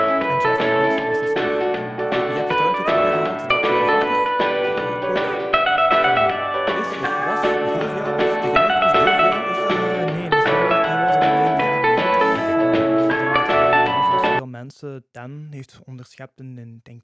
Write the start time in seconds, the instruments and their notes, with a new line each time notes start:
Already playing: upright bass G2, steel-string acoustic guitar A2, grand piano E4 A4 C#5, pedal steel guitar E5
0.08 steel-string acoustic guitar C#4 E4, closed hi-hat
0.21 steel-string acoustic guitar E2, upright bass F#2, pedal steel guitar B4, kick, closed hi-hat
0.45 grand piano E4 A4 C#5, pedal steel guitar A4, closed hi-hat
0.58 upright bass E2, steel-string acoustic guitar E3 A3 C#4 E4, grand piano E4 A4 C#5, pedal steel guitar A4, snare, closed hi-hat
0.84 steel-string acoustic guitar C#4 E4, closed hi-hat
0.98 upright bass D2, steel-string acoustic guitar D3, kick, closed hi-hat
1.23 closed hi-hat
1.36 upright bass C#2, steel-string acoustic guitar D3 A3 D4 F#4, grand piano F#4 A4 D5, snare, closed hi-hat
1.60 steel-string acoustic guitar D4 F#4, closed hi-hat
1.74 upright bass B1, steel-string acoustic guitar A2, kick, closed hi-hat
1.98 grand piano F#4 A4 D5, closed hi-hat
2.11 upright bass A1, steel-string acoustic guitar D3 A3 D4 F#4, grand piano F#4 A4 D5, snare, closed hi-hat
2.37 steel-string acoustic guitar D4 F#4, closed hi-hat
2.50 upright bass F#1, steel-string acoustic guitar D3, pedal steel guitar B4, kick, closed hi-hat
2.74 pedal steel guitar D5, closed hi-hat
2.87 upright bass G1, steel-string acoustic guitar D3 A3 D4 F#4, grand piano F#4 A4 D5, pedal steel guitar E5, snare, closed hi-hat
3.12 steel-string acoustic guitar D4 F#4, closed hi-hat
3.25 upright bass A1, steel-string acoustic guitar A2, kick, closed hi-hat
3.49 grand piano F#4 A4 D5, pedal steel guitar D5, closed hi-hat
3.63 upright bass F#1, steel-string acoustic guitar D3 A3 D4 F#4, grand piano F#4 A4 D5, pedal steel guitar B4, snare, closed hi-hat
3.87 steel-string acoustic guitar D4 F#4, pedal steel guitar A4, muted upright bass stroke, closed hi-hat
4.01 upright bass G1, steel-string acoustic guitar G2, pedal steel guitar B4, kick, closed hi-hat
4.25 pedal steel guitar B4, muted upright bass stroke, closed hi-hat
4.39 upright bass A1, steel-string acoustic guitar D3 G3 B3 G4, grand piano G4 B4 D5, snare, closed hi-hat
4.64 steel-string acoustic guitar B3 G4, closed hi-hat
4.77 upright bass B1, steel-string acoustic guitar D3, kick, closed hi-hat
5.01 grand piano G4 B4 C#5, closed hi-hat
5.15 upright bass C#2, steel-string acoustic guitar D3 G3 B3 G4, grand piano G4 B4 D5, snare, closed hi-hat
5.39 steel-string acoustic guitar B3 G4, closed hi-hat
5.54 upright bass D2, steel-string acoustic guitar G2, pedal steel guitar E5, kick, closed hi-hat
5.66 pedal steel guitar F#5
5.78 pedal steel guitar E5, closed hi-hat
5.91 upright bass A2, steel-string acoustic guitar D3 G3 B3 G4, grand piano G4 B4 E5, pedal steel guitar E5, snare, closed hi-hat
6.04 pedal steel guitar F#5
6.15 steel-string acoustic guitar B3 G4, pedal steel guitar E5, closed hi-hat
6.29 upright bass G2, steel-string acoustic guitar B2, pedal steel guitar D5, kick, closed hi-hat
6.53 grand piano G4 B4 C#5, closed hi-hat
6.66 upright bass F#2, steel-string acoustic guitar C#3, grand piano G4 B4 C#6, snare, closed hi-hat
6.92 snare
7.04 upright bass D2, steel-string acoustic guitar D3, pedal steel guitar F#4 G4 D5, kick, closed hi-hat
7.30 pedal steel guitar A4, closed hi-hat
7.42 upright bass C#2, steel-string acoustic guitar D3 A3 D4 F#4, grand piano F#4 A4 D5, snare, closed hi-hat
7.66 steel-string acoustic guitar D4 F#4, closed hi-hat
7.81 upright bass D2, steel-string acoustic guitar A2, kick, closed hi-hat
8.05 grand piano F#4 A4 D5, closed hi-hat
8.18 upright bass E2, steel-string acoustic guitar D3 A3 D4 F#4, grand piano F#4 A4 D5, snare, closed hi-hat
8.43 steel-string acoustic guitar D4 F#4, closed hi-hat
8.56 upright bass F#2, steel-string acoustic guitar D3, pedal steel guitar E5, kick, closed hi-hat
8.70 pedal steel guitar F#5
8.81 pedal steel guitar E5, closed hi-hat
8.93 upright bass D2, steel-string acoustic guitar D3 A3 D4 F#4, grand piano F#4 A4 D5, pedal steel guitar E5, snare, closed hi-hat
9.07 pedal steel guitar F#5
9.18 steel-string acoustic guitar D4 F#4, pedal steel guitar E5, closed hi-hat
9.32 upright bass C#2, steel-string acoustic guitar A2, pedal steel guitar D5, kick, closed hi-hat
9.57 grand piano F#4 A4 D5, closed hi-hat
9.69 upright bass B1, steel-string acoustic guitar D3 A3 D4 F#4, grand piano F#4 A4 D5, snare, closed hi-hat
9.94 steel-string acoustic guitar D4 F#4, closed hi-hat
10.08 upright bass A1, steel-string acoustic guitar A2, kick, closed hi-hat
10.32 pedal steel guitar A4, closed hi-hat
10.45 upright bass B1, steel-string acoustic guitar E3 A3 C#4 E4, grand piano E4 A4 C#5, pedal steel guitar F#4 A4 B4 D5, snare, closed hi-hat
10.68 pedal steel guitar E4 C#5 E5, closed hi-hat
10.84 upright bass C#2, steel-string acoustic guitar E2, pedal steel guitar F#5, kick, closed hi-hat
11.07 grand piano E4 A4 C#5, muted upright bass stroke, closed hi-hat
11.21 upright bass D#2, steel-string acoustic guitar E3 A3 C#4 E4, grand piano E4 A4 C#5, snare, closed hi-hat
11.46 steel-string acoustic guitar C#4 E4, closed hi-hat
11.59 upright bass E2, steel-string acoustic guitar A2, pedal steel guitar B4, kick, closed hi-hat
11.84 pedal steel guitar A4, closed hi-hat
11.97 upright bass F#2, steel-string acoustic guitar E3 A3 C#4 E4, grand piano E4 A4 C#5, pedal steel guitar B4, snare, closed hi-hat
12.21 steel-string acoustic guitar C#4 E4, pedal steel guitar A4, closed hi-hat
12.35 upright bass G2, steel-string acoustic guitar B2, pedal steel guitar E4, kick, closed hi-hat
12.59 grand piano E4 A4 C#5, muted upright bass stroke, closed hi-hat
12.72 upright bass A2, steel-string acoustic guitar C#3, grand piano E4 A4 C#5, snare, closed hi-hat
12.98 closed hi-hat
13.10 upright bass D2, steel-string acoustic guitar D3, pedal steel guitar E4 A4 C#5, kick, closed hi-hat
13.33 pedal steel guitar F#4 D5, closed hi-hat
13.48 upright bass E2, steel-string acoustic guitar D3 A3 D4 F#4, grand piano F#4 A4 D5, pedal steel guitar E5, snare, closed hi-hat
13.72 steel-string acoustic guitar D4 F#4, pedal steel guitar A5, muted upright bass stroke, closed hi-hat
13.86 upright bass F#2, steel-string acoustic guitar A2, pedal steel guitar B5, kick, closed hi-hat
14.11 grand piano F#4 A4 C#5, closed hi-hat
14.23 upright bass B1, steel-string acoustic guitar D3 A3 D4 F#4, grand piano F#4 A4 D5, pedal steel guitar A5, snare, closed hi-hat